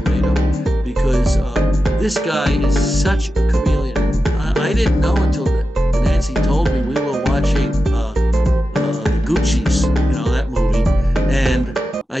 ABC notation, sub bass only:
X:1
M:4/4
L:1/16
Q:"Swing 16ths" 1/4=100
K:Cdor
V:1 name="Sub bass" clef=bass
C,,4 z2 F,,,4 G,,,3 z3 | G,,,3 G,,, z2 B,,,2 G,,, z G,,, F,,, z G,,, z B,,, | C,,4 z2 F,,,4 G,,,3 z3 | G,,,3 G,,, z2 B,,,3 z4 z B,,,2 |
C,,4 z2 F,,,4 G,,,3 z3 |]